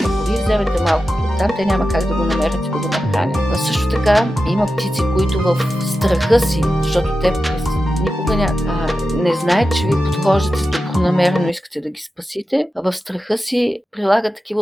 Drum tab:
CC |x-----------------------------------------------|------------------------------------------------|------------------------------------------------|------------------------------------------------|
HH |x-----x--x-----------x--------x--------x--------|x-----x--x-----------x--x--------x--------x-----|x-----x--x-----------x--------x--------x--------|x-----x--x-----------x--x-x-x-x-x-x-------x-----|
CP |------------------------x-----------------------|------------------x-----------------x-----------|------------------------x-----------------------|------------------x-----------------x-----------|
SD |------------------r-----------------------r-----|------------------r-----------------------r-----|------------------r-----------------------r-----|------------------r-----------------------r-----|

CC |------------------------------------------------|------------------------------------------------|------------------------------------------------|
HH |x-----x--x-----------x--------x--------x--------|x-----x--x-----------x--x--------x--------x-----|x-----x--x-----------x--------x--------x--------|
CP |------------------------x-----------------------|------------------x-----------------x-----------|------------------------x-----------------------|
SD |------------------r-----------------------r-----|------------------r-----------------------r-----|------------------r-----------------------r-----|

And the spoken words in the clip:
Ако вие вземете малкото там, те няма как да го намерят и да го нахранят. А също така има птици, които в страха си, защото те през никога ня, а, не знаят, че ви подхождате добронамерено, искате да ги спасите, в страха си прилагат такива